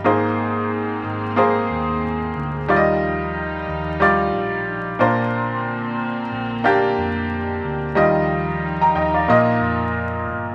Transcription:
0.04 1.00 G#1 medium
0.04 1.00 G#2 medium
0.04 2.66 G#3 medium
0.04 1.26 A#3 medium
0.04 2.66 A#3 medium
0.04 2.66 C4 medium
0.04 1.26 G#4 medium
0.04 1.27 C5 medium
1.04 1.66 G#1 medium
1.36 2.58 A#3 medium
1.36 2.58 G#4 medium
1.36 2.59 C5 medium
1.69 2.32 D#2 medium
2.36 2.67 D2 medium
2.68 3.64 D#2 medium
2.68 3.64 D#3 medium
2.68 4.97 F3 medium
2.68 4.97 G3 medium
2.68 3.90 G3 medium
2.68 4.97 D#4 medium
2.68 3.90 F4 medium
2.68 2.77 D5 medium
2.76 3.94 D#5 medium
3.68 4.30 D#2 medium
4.00 4.99 G3 medium
4.00 4.99 F4 medium
4.00 5.00 D5 medium
4.34 4.96 A#1 medium
4.99 6.28 A#1 medium
4.99 5.94 A#2 medium
4.99 7.93 D3 medium
4.99 6.21 A#3 medium
4.99 7.93 A#3 medium
4.99 7.93 C4 medium
4.99 6.21 D4 medium
4.99 6.21 C5 medium
6.32 6.93 A#1 medium
6.64 7.85 A#3 medium
6.64 7.86 D4 medium
6.64 7.86 G4 medium
6.97 7.59 F2 medium
7.64 7.94 D2 medium
7.95 8.91 D#2 medium
7.95 8.91 D#3 medium
7.95 10.55 F3 medium
7.95 9.17 G3 medium
7.95 9.26 G3 medium
7.95 10.55 D#4 medium
7.95 9.17 F4 medium
7.95 8.62 D#5 medium
8.81 8.94 G5 soft
8.81 8.95 A#5 medium
8.95 9.25 D#2 medium
8.95 9.13 D#5 medium
8.95 9.13 G5 medium
9.14 9.45 D5 soft
9.14 9.45 F5 medium
9.26 9.59 A#1 medium
9.26 10.23 A#2 medium
9.26 10.55 A#3 medium
9.26 10.49 A#3 medium
9.26 10.50 F4 medium
9.26 10.50 D#5 medium
9.61 10.28 F2 medium
10.27 10.55 G1 medium

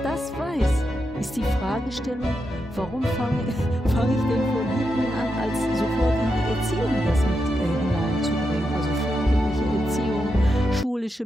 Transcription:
0.00 0.61 C#4 medium
0.05 0.15 C#2 soft
0.05 0.15 C#3 soft
0.05 0.13 G#4 soft
0.05 0.15 G#4 soft
0.05 0.16 C#5 soft
0.32 0.42 C#2 soft
0.32 0.42 C#3 soft
0.32 0.40 E4 medium
0.32 0.42 G#4 soft
0.60 0.68 C#2 medium
0.60 0.69 C#3 medium
0.60 1.14 D#4 medium
0.60 0.86 B4 medium
0.60 0.86 C#5 medium
0.60 0.86 F#5 medium
0.60 taiko medium
0.88 0.96 C#2 soft
0.88 0.96 C#3 soft
0.88 0.96 B4 soft
0.88 0.96 C#5 soft
1.14 1.23 C#2 soft
1.14 1.23 C#3 soft
1.14 1.42 C#4 medium
1.14 1.22 F#4 soft
1.14 1.22 B4 soft
1.14 1.23 B4 soft
1.42 1.50 C#2 medium
1.42 1.50 C#3 medium
1.42 1.96 B3 medium
1.42 1.67 B4 medium
1.42 1.68 C#5 soft
1.42 1.67 F#5 medium
1.42 taiko medium
1.69 1.77 C#2 soft
1.69 1.77 C#3 soft
1.69 1.77 B4 soft
1.69 1.77 C#5 soft
1.95 2.04 C#2 soft
1.95 2.04 C#3 soft
1.95 2.23 A#3 medium
1.95 2.04 F#4 soft
1.95 2.03 B4 soft
2.23 2.31 E1 medium
2.23 2.31 E2 soft
2.23 3.04 G#3 medium
2.23 2.48 B4 soft
2.23 2.48 D5 medium
2.23 2.48 E5 medium
2.23 taiko medium
2.48 2.59 E1 soft
2.48 2.58 E2 soft
2.48 2.56 B4 soft
2.48 2.58 B4 soft
2.48 2.58 D5 soft
2.76 2.85 E1 soft
2.76 2.85 E2 soft
2.76 2.84 G#4 soft
2.76 2.85 B4 soft
3.03 3.12 E1 soft
3.03 3.12 E2 medium
3.03 3.81 G#3 medium
3.03 3.81 B3 medium
3.03 3.29 B4 medium
3.03 3.29 D5 medium
3.03 3.29 E5 soft
3.03 taiko low-mid medium
3.30 3.38 E1 soft
3.30 3.39 E2 soft
3.30 3.39 B4 soft
3.30 3.40 B4 soft
3.30 3.39 D5 soft
3.30 taiko mid medium
3.58 3.66 E1 soft
3.58 3.66 E2 soft
3.58 3.67 G#4 soft
3.58 3.66 B4 soft
3.58 3.67 B4 soft
3.58 taiko low medium
3.84 7.05 A1 medium
3.84 7.06 A2 medium
3.84 4.63 A2 medium
3.84 4.65 A3 medium
3.84 4.66 C4 medium
3.84 4.67 C5 medium
3.84 7.06 A5 medium
3.84 taiko medium
4.65 5.46 C4 medium
4.65 5.30 E4 medium
4.65 5.46 E5 medium
4.65 taiko low-mid soft
5.47 6.27 C4 medium
5.47 6.26 E4 medium
5.47 6.27 E5 medium
6.01 taiko medium
6.27 6.82 D4 medium
6.27 6.83 F#4 medium
6.27 6.82 F#5 medium
6.81 7.09 C4 medium
6.81 7.09 E4 medium
6.81 7.08 E5 medium
7.08 10.30 D2 medium
7.08 7.61 A3 medium
7.08 7.63 D4 medium
7.08 7.63 D5 medium
7.08 10.30 F#5 medium
7.08 taiko medium
7.62 7.88 A3 medium
7.62 7.90 C4 medium
7.62 7.90 C5 medium
7.90 8.70 A3 medium
7.90 8.70 D4 medium
7.90 8.70 D5 medium
7.90 taiko low-mid medium
8.71 9.24 A3 medium
8.71 9.25 D4 medium
8.71 9.24 D5 medium
9.25 9.51 F#3 medium
9.25 9.52 A3 medium
9.25 9.52 A4 medium
9.25 taiko medium
9.52 10.32 F#3 medium
9.52 10.32 A3 medium
9.52 10.32 A4 medium
10.34 10.83 G1 medium
10.34 10.83 G2 medium
10.34 10.83 G3 medium
10.34 10.83 B3 medium
10.34 10.83 B4 medium
10.34 10.83 D5 medium
10.34 taiko loud

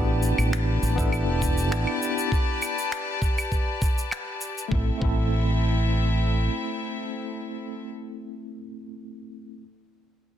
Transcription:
0.00 0.32 A1 loud
0.00 0.93 B3 medium
0.00 0.94 D4 medium
0.00 0.95 E4 medium
0.00 0.95 G4 medium
0.00 4.68 G4 medium
0.00 4.68 B4 medium
0.00 4.68 D5 medium
0.00 4.68 A5 medium
0.23 shaker medium
0.38 0.76 A1 medium
0.38 claves medium
0.38 shaker medium
0.53 finger snap loud
0.53 shaker soft
0.82 1.28 A1 medium
0.82 shaker medium
0.96 1.67 B3 medium
0.96 1.68 D4 medium
0.96 1.69 E4 medium
0.96 kick loud
0.96 shaker medium
1.00 1.69 A4 loud
1.12 claves medium
1.12 shaker soft
1.28 1.72 E1 loud
1.42 kick medium
1.42 shaker medium
1.58 shaker medium
1.71 1.84 A1 medium
1.71 2.28 B3 medium
1.71 2.28 D4 medium
1.71 2.29 E4 medium
1.71 2.29 G4 medium
1.71 finger snap medium
1.71 shaker soft
1.87 claves medium
2.02 shaker medium
2.18 shaker medium
2.32 kick loud
2.32 shaker soft
2.62 claves medium
2.62 shaker medium
2.78 shaker medium
2.92 finger snap loud
2.92 shaker medium
3.22 kick medium
3.22 shaker medium
3.38 claves medium
3.38 shaker medium
3.52 kick medium
3.52 shaker soft
3.82 kick loud
3.82 shaker medium
3.98 shaker medium
4.11 finger snap medium
4.11 claves medium
4.11 shaker soft
4.41 shaker medium
4.58 shaker medium
4.68 4.89 A1 medium
4.68 4.87 A3 medium
4.68 4.89 C4 medium
4.68 7.87 C4 medium
4.68 7.87 E4 medium
4.68 7.87 A4 medium
4.68 7.87 E5 medium
4.68 kick loud
4.73 4.90 E4 medium
4.73 4.91 A4 medium
4.98 6.48 A1 medium
4.98 8.56 A3 medium
4.98 8.57 C4 medium
4.98 kick loud
5.02 8.58 E4 medium
5.02 8.59 A4 medium

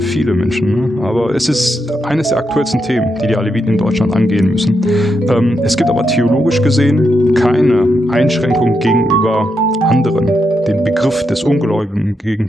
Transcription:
0.00 1.48 F#2 medium
0.00 0.21 A3 soft
0.00 0.25 F4 medium
0.14 0.34 B3 soft
0.26 0.47 A3 soft
0.26 0.33 F#4 medium
0.33 0.40 F#4 soft
0.40 0.59 B3 soft
0.40 0.46 F#4 soft
0.46 0.53 F#4 soft
0.52 0.72 A3 soft
0.52 0.60 F#4 soft
0.60 0.67 F#4 soft
0.65 0.85 C#3 soft
0.65 0.75 F#4 soft
0.75 0.90 D#3 soft
0.75 0.83 F#4 soft
0.83 0.90 F#4 soft
0.90 1.10 A3 soft
0.90 0.97 F#4 soft
0.97 1.04 F#4 soft
1.03 1.22 C#3 soft
1.03 1.11 F#4 soft
1.11 1.35 B3 soft
1.11 1.18 F#4 soft
1.18 1.23 F#4 soft
1.27 1.40 C#4 soft
1.40 1.52 B3 soft
1.52 3.16 B2 medium
1.52 1.87 B4 medium
1.65 1.84 A4 soft
1.76 1.96 D4 soft
1.89 2.08 A4 soft
1.89 2.23 D5 medium
2.01 2.20 D4 medium
2.13 2.32 A4 soft
2.25 2.37 G#4 soft
2.25 2.47 E5 loud
2.36 2.55 A4 soft
2.49 2.68 A3 soft
2.49 2.71 G#5 medium
2.60 2.79 A4 soft
2.72 2.84 B4 soft
2.72 2.95 F#5 medium
2.84 3.03 A4 soft
2.96 3.15 A3 soft
2.96 3.19 E5 medium
3.08 3.20 A4 soft
3.20 4.82 B2 medium
3.20 3.65 D5 medium
3.32 3.51 A3 soft
3.44 3.62 C#4 medium
3.55 3.74 A3 soft
3.67 3.86 F#3 medium
3.67 3.74 A4 medium
3.74 3.81 A4 medium
3.79 3.98 A3 soft
3.79 3.88 A4 medium
3.88 4.03 G#3 medium
3.88 3.96 A4 medium
3.96 4.03 A4 medium
4.02 4.21 A3 medium
4.02 4.09 A4 medium
4.09 4.17 A4 medium
4.13 4.33 F#3 medium
4.17 4.24 A4 medium
4.24 4.45 A3 medium
4.24 4.31 A4 medium
4.31 4.38 A4 medium
4.38 4.50 B3 soft
4.38 4.46 A4 medium
4.46 4.53 A4 medium
4.51 4.70 A3 medium
4.51 4.58 A4 medium
4.62 4.81 F#3 soft
4.74 4.86 A3 medium
4.85 6.48 G#2 medium
4.85 5.20 G#4 medium
4.97 5.16 B3 soft
5.10 5.29 C#4 medium
5.21 5.41 B3 medium
5.21 5.56 B4 medium
5.34 5.53 D#3 medium
5.46 5.65 B3 medium
5.58 5.70 A#3 medium
5.58 5.81 C#5 medium
5.69 5.89 B3 soft
5.80 6.00 D#3 medium
5.80 6.04 F5 loud
5.92 6.12 B3 medium
6.04 6.16 C#4 soft
6.04 6.27 D#5 medium
6.16 6.35 B3 medium
6.28 6.47 D#3 medium
6.28 6.51 C#5 medium
6.40 6.52 B3 medium
6.51 8.12 G#2 medium
6.51 6.97 B4 loud
6.63 6.82 B3 medium
6.75 6.94 D#4 medium
6.87 7.06 B3 medium
6.98 7.18 D#3 medium
6.98 7.05 F#4 medium
7.05 7.13 F#4 medium
7.10 7.29 B3 medium
7.10 7.20 F#4 medium
7.20 7.34 A#3 medium
7.20 7.27 F#4 medium
7.27 7.34 F#4 medium
7.33 7.53 B3 medium
7.33 7.41 F#4 medium
7.41 7.65 D#3 medium
7.41 7.49 F#4 medium
7.49 7.56 F#4 medium
7.56 7.77 B3 medium
7.56 7.63 F#4 medium
7.63 7.70 F#4 medium
7.68 7.81 C#4 medium
7.68 7.78 F#4 medium
7.78 8.00 B3 medium
7.78 7.85 F#4 medium
7.85 7.89 F#4 medium
7.92 8.11 D#3 medium
8.03 8.16 B3 medium
8.15 9.76 E3 medium
8.15 8.50 D5 loud
8.27 8.46 A4 medium
8.38 8.58 G4 medium
8.50 8.70 A4 medium
8.50 8.85 F#5 loud
8.62 8.82 G4 medium
8.74 8.94 A4 medium
8.87 8.99 G4 medium
8.87 9.10 A5 loud
8.98 9.17 A4 medium
9.10 9.29 A3 medium
9.10 9.33 C#6 loud
9.22 9.41 A4 medium
9.34 9.46 B4 medium
9.34 9.57 B5 medium
9.46 9.64 A4 medium
9.57 9.76 A3 medium
9.57 9.80 A5 loud
9.69 9.81 A4 medium
9.81 11.41 E3 medium
9.81 10.26 G5 loud
9.92 10.11 B4 medium
10.04 10.23 G4 medium
10.16 10.34 B4 medium
10.28 10.46 G4 medium
10.28 10.35 D5 medium
10.35 10.43 D5 medium
10.39 10.58 B4 medium
10.39 10.51 D5 medium
10.51 10.63 A4 medium
10.51 10.57 D5 medium
10.57 10.64 D5 medium
10.62 10.81 B4 medium
10.62 10.71 D5 medium
10.71 10.93 B3 medium
10.71 10.78 D5 medium
10.78 10.86 D5 medium
10.86 11.05 B4 medium
10.86 10.93 D5 medium
10.93 11.01 D5 medium
10.97 11.10 C#5 medium
10.97 11.08 D5 medium
11.08 11.29 B4 medium
11.08 11.14 D5 medium
11.14 11.18 D5 medium
11.21 11.40 B3 soft
11.33 11.45 B4 medium
11.46 11.80 E3 medium
11.46 11.80 A4 loud
11.57 11.76 D4 medium
11.69 11.80 F#4 medium

